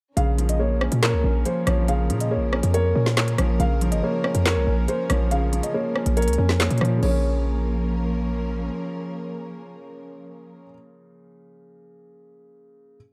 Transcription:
0.17 0.89 A#1 loud
0.17 1.24 C#3 medium
0.17 3.56 F3 medium
0.17 6.99 A#3 medium
0.17 6.99 C#4 medium
0.17 6.99 A#4 medium
0.17 0.47 F5 loud
0.17 closed hi-hat medium
0.38 1.45 F3 medium
0.38 closed hi-hat medium
0.49 0.59 D#5 medium
0.49 closed hi-hat medium
0.59 1.44 A#3 medium
0.59 1.00 C#5 medium
0.81 1.23 C#4 medium
0.81 cross-stick loud
0.92 1.15 A#2 loud
0.92 closed hi-hat medium
1.03 1.43 A#4 medium
1.03 2.10 C#5 loud
1.03 snare loud
1.03 clap medium
1.03 closed hi-hat medium
1.13 1.24 C#2 loud
1.24 1.45 A#1 loud
1.24 2.31 C#4 medium
1.45 2.29 A#3 medium
1.45 1.65 C5 medium
1.45 closed hi-hat medium
1.67 2.11 A#1 loud
1.67 2.08 F3 medium
1.67 1.86 C#5 medium
1.67 cross-stick loud
1.67 closed hi-hat medium
1.88 2.95 C#3 loud
1.88 2.19 F5 loud
1.88 closed hi-hat medium
2.10 2.38 A#2 loud
2.10 3.17 F3 medium
2.10 closed hi-hat medium
2.20 2.30 D#5 medium
2.20 closed hi-hat medium
2.31 3.15 A#3 medium
2.31 2.71 C#5 medium
2.37 2.62 A#1 loud
2.53 2.94 C#4 medium
2.53 cross-stick loud
2.63 2.94 F2 loud
2.63 closed hi-hat medium
2.74 3.14 A#4 medium
2.74 3.60 C#5 loud
2.74 closed hi-hat medium
2.95 3.37 A#2 loud
2.95 3.60 C#4 medium
3.06 snare medium
3.17 3.60 A#3 medium
3.17 3.57 C#5 medium
3.17 snare loud
3.17 clap medium
3.17 closed hi-hat medium
3.28 closed hi-hat medium
3.38 3.59 A#1 loud
3.38 3.60 F3 medium
3.38 cross-stick loud
3.38 closed hi-hat medium
3.60 3.93 A#1 loud
3.60 4.67 C#3 loud
3.60 6.99 F3 medium
3.60 3.90 F5 loud
3.60 closed hi-hat medium
3.81 4.89 F3 medium
3.81 closed hi-hat medium
3.92 4.02 G#1 loud
3.92 4.01 D#5 medium
3.92 closed hi-hat medium
4.03 4.87 A#3 medium
4.03 4.43 C#5 medium
4.24 4.65 C#4 medium
4.24 cross-stick loud
4.35 4.58 F2 loud
4.35 closed hi-hat medium
4.45 4.86 A#4 loud
4.45 5.53 C#5 loud
4.45 snare loud
4.45 clap medium
4.45 closed hi-hat medium
4.56 4.66 C2 loud
4.66 4.88 A#1 loud
4.66 5.74 C#4 medium
4.88 5.73 A#3 medium
4.88 5.07 C5 loud
4.88 closed hi-hat medium
5.10 5.61 A#1 loud
5.10 5.51 F3 medium
5.10 5.29 C#5 medium
5.10 cross-stick loud
5.10 closed hi-hat medium
5.31 6.38 C#3 medium
5.31 5.61 F5 loud
5.31 closed hi-hat medium
5.52 6.60 F3 medium
5.52 closed hi-hat medium
5.63 5.73 D#5 medium
5.63 closed hi-hat medium
5.74 6.58 A#3 loud
5.74 6.14 C#5 medium
5.95 6.37 C#4 loud
5.95 cross-stick medium
6.06 6.29 A#1 loud
6.06 closed hi-hat medium
6.17 6.57 A#4 medium
6.17 7.03 C#5 loud
6.17 closed hi-hat medium
6.22 closed hi-hat medium
6.28 6.38 C#2 loud
6.28 closed hi-hat medium
6.33 closed hi-hat medium
6.38 6.69 F2 loud
6.38 7.02 C#4 medium
6.49 snare medium
6.59 7.02 A#3 medium
6.59 7.00 C#5 medium
6.59 snare loud
6.59 clap medium
6.59 closed hi-hat medium
6.71 6.81 A#2 loud
6.71 closed hi-hat medium
6.78 7.02 A#2 loud
6.78 6.99 F3 medium
6.78 cross-stick loud
6.78 closed hi-hat medium
6.85 closed hi-hat soft
6.97 10.62 C#3 medium
7.01 8.70 A#1 loud
7.01 10.66 F3 medium
7.01 10.68 F3 medium
7.01 10.68 A#3 medium
7.01 10.68 C#4 medium
7.01 10.68 A#4 medium
7.01 8.27 C#5 medium
7.01 crash medium
7.05 10.70 A#3 medium
7.05 10.74 C#4 medium

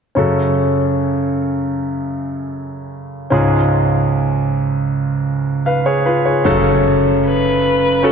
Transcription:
0.15 3.27 F#2 soft
0.15 3.27 C#3 soft
0.15 3.27 C#4 soft
0.15 3.27 F#4 soft
0.15 3.28 A4 soft
3.30 6.42 C#2 soft
3.30 6.42 G#2 soft
3.30 6.41 C#4 soft
3.30 5.62 F4 soft
3.30 5.63 G#4 soft
5.66 5.85 B4 soft
5.66 5.85 F5 soft
5.86 6.05 G#4 soft
5.86 6.05 C#5 soft
6.06 6.25 F4 soft
6.06 6.25 B4 soft
6.26 6.64 G#4 soft
6.26 6.63 C#5 soft
6.44 8.12 F#2 soft
6.44 8.12 C#3 soft
6.44 7.96 C#4 medium
6.44 7.96 F#4 medium
6.44 7.96 A4 medium
6.44 impact medium
7.26 8.07 B4 medium
8.03 8.12 C#4 medium
8.03 8.12 F#4 soft
8.03 8.12 A4 soft
8.03 8.12 A4 medium

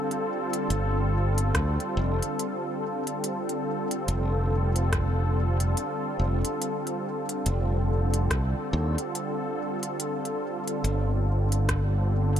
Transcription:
0.00 12.40 D3 medium
0.00 12.40 G3 medium
0.00 12.40 C4 medium
0.00 12.40 F4 medium
0.00 12.40 A4 medium
0.11 closed hi-hat soft
0.53 closed hi-hat soft
0.70 1.51 G1 loud
0.70 closed hi-hat medium
1.38 closed hi-hat soft
1.55 1.77 D2 medium
1.55 kick loud
1.55 cross-stick medium
1.55 closed hi-hat medium
1.80 closed hi-hat soft
1.97 2.19 F1 loud
2.22 closed hi-hat soft
2.39 closed hi-hat medium
3.07 closed hi-hat soft
3.24 closed hi-hat soft
3.49 closed hi-hat soft
3.91 closed hi-hat soft
4.08 5.74 F1 loud
4.08 closed hi-hat soft
4.76 closed hi-hat soft
4.93 kick loud
4.93 cross-stick medium
4.93 closed hi-hat soft
5.60 closed hi-hat soft
5.77 closed hi-hat soft
6.19 6.42 F1 medium
6.45 closed hi-hat soft
6.62 closed hi-hat medium
6.87 closed hi-hat soft
7.29 closed hi-hat soft
7.46 8.27 F1 loud
7.46 closed hi-hat medium
8.14 closed hi-hat soft
8.30 8.53 C2 medium
8.30 kick loud
8.30 cross-stick medium
8.30 closed hi-hat soft
8.73 8.95 D#2 loud
8.98 closed hi-hat soft
9.15 closed hi-hat soft
9.83 closed hi-hat soft
10.00 closed hi-hat medium
10.25 closed hi-hat soft
10.68 closed hi-hat soft
10.84 12.40 G1 loud
10.84 closed hi-hat medium
11.52 closed hi-hat soft
11.69 kick loud
11.69 cross-stick medium
11.69 closed hi-hat medium
12.36 closed hi-hat soft

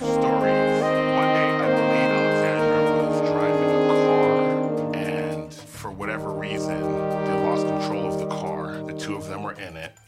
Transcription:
0.03 5.43 D#3 loud
0.03 0.43 A#3 loud
0.03 0.81 C4 loud
0.42 0.83 G#3 loud
0.42 0.83 C5 loud
0.81 1.68 C4 loud
0.81 1.66 C4 loud
0.81 1.67 D#5 loud
1.65 2.12 A#3 loud
1.65 2.24 C4 loud
1.65 2.56 C5 loud
2.10 2.43 G#3 loud
2.57 3.18 A#3 loud
2.57 5.43 D4 loud
2.57 3.03 A#4 loud
3.03 5.29 G#4 loud
3.55 4.70 C4 loud
4.68 5.34 A#3 medium
6.01 9.47 D#3 medium
6.01 9.47 G3 medium
6.01 9.47 D#4 medium
6.01 9.47 G4 loud

